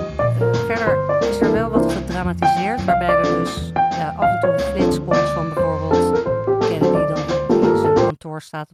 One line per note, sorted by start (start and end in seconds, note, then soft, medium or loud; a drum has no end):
0.08 0.19 D2 medium
0.19 0.51 A#1 medium
0.19 0.24 D5 medium
0.19 brush sweep soft
0.19 kick soft
0.41 0.84 A#4 medium
0.53 0.85 F#1 medium
0.53 snare medium
0.53 hi-hat pedal medium
0.75 snare soft
0.87 1.18 G1 medium
0.87 1.08 C5 medium
0.87 brush sweep soft
0.87 kick soft
1.09 1.21 D5 medium
1.21 1.52 C#2 medium
1.21 1.84 A#4 medium
1.21 snare medium
1.21 hi-hat pedal soft
1.41 1.53 E3 medium
1.41 1.53 A#3 medium
1.41 1.53 D4 medium
1.41 1.53 A4 medium
1.41 snare soft
1.55 2.19 C2 medium
1.55 brush sweep soft
1.55 kick soft
1.75 1.86 E3 medium
1.75 1.86 A#3 medium
1.75 1.87 D4 medium
1.75 1.87 C5 medium
1.89 snare medium
1.89 hi-hat pedal medium
2.09 snare soft
2.22 2.73 F2 medium
2.22 brush sweep soft
2.22 kick soft
2.42 2.74 G5 loud
2.42 snare soft
2.56 snare medium
2.56 hi-hat pedal medium
2.77 2.88 F#2 medium
2.77 snare soft
2.88 3.40 C2 medium
2.88 3.10 F5 medium
2.88 brush sweep soft
2.88 kick soft
3.09 3.52 D5 medium
3.23 3.42 F3 soft
3.23 3.42 C4 soft
3.23 3.42 D4 soft
3.23 3.42 A4 soft
3.23 snare medium
3.23 hi-hat pedal soft
3.44 muted upright bass stroke soft
3.44 snare soft
3.56 4.21 E2 medium
3.56 brush sweep soft
3.56 kick soft
3.76 4.08 G5 medium
3.91 snare medium
3.91 hi-hat pedal medium
4.22 4.56 A1 medium
4.22 4.43 F5 medium
4.22 brush sweep soft
4.22 kick soft
4.43 4.87 C#5 medium
4.57 4.89 C#2 medium
4.57 snare medium
4.57 hi-hat pedal medium
4.79 4.90 F3 medium
4.79 4.91 C4 medium
4.79 4.90 D4 medium
4.79 4.91 A4 medium
4.79 snare soft
4.91 5.43 D2 medium
4.91 brush sweep soft
4.91 kick soft
5.11 5.60 D5 medium
5.11 snare medium
5.11 ride medium
5.25 hi-hat pedal medium
5.46 muted upright bass stroke soft
5.57 6.10 F2 medium
5.57 5.93 C5 medium
5.57 brush sweep soft
5.57 kick soft
5.91 6.12 F3 medium
5.91 6.12 C4 soft
5.91 6.12 D4 soft
5.91 6.14 A4 medium
5.91 snare medium
5.91 hi-hat pedal soft
6.13 6.18 A#4 medium
6.13 muted upright bass stroke soft
6.13 snare soft
6.26 6.78 A1 medium
6.26 6.48 C5 medium
6.26 brush sweep soft
6.26 kick soft
6.47 6.60 G4 medium
6.61 6.66 A4 medium
6.61 snare medium
6.61 hi-hat pedal soft
6.81 6.93 F#3 medium
6.81 6.92 C4 medium
6.81 6.93 D4 medium
6.81 6.93 A4 medium
6.81 6.95 C5 medium
6.81 muted upright bass stroke soft
6.81 snare soft
6.95 7.45 D2 medium
6.95 7.46 D5 medium
6.95 brush sweep soft
6.95 kick soft
7.15 snare soft
7.28 7.64 C5 medium
7.28 snare medium
7.28 hi-hat pedal medium
7.49 7.60 G3 medium
7.49 7.61 A#3 soft
7.49 7.61 F4 medium
7.49 7.61 A4 medium
7.49 muted upright bass stroke soft
7.49 snare soft
7.62 7.95 G2 medium
7.62 7.81 G3 medium
7.62 7.81 A#3 medium
7.62 7.81 F4 medium
7.62 7.81 A4 medium
7.62 7.84 A#4 medium
7.62 brush sweep soft
7.62 kick soft
7.62 snare soft
7.84 7.97 A4 medium
7.96 8.10 A2 medium
7.96 8.10 G3 medium
7.96 8.10 F4 medium
7.96 8.10 G4 medium
7.96 8.10 A#4 medium
7.96 8.10 C5 medium
7.96 kick soft
7.96 snare medium
7.96 hi-hat pedal medium